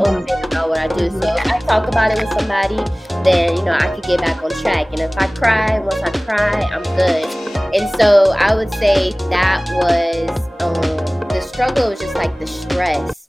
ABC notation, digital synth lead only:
X:1
M:4/4
L:1/16
Q:"Swing 16ths" 1/4=128
K:Ebdor
V:1 name="Digital synth lead"
e z g z6 z a a z4 | a a a4 z8 z2 | e z g z3 d B z8 | z2 d d z2 e4 z6 |
e z g z6 z a a z4 | a a a4 z8 z2 | e z g z3 d B z8 |]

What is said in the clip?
open about what I do. Mm-hmm. So if I talk about it with somebody, then you know I could get back on track. And if I cry, once I cry, I'm good. And so I would say that was um the struggle was just like the stress.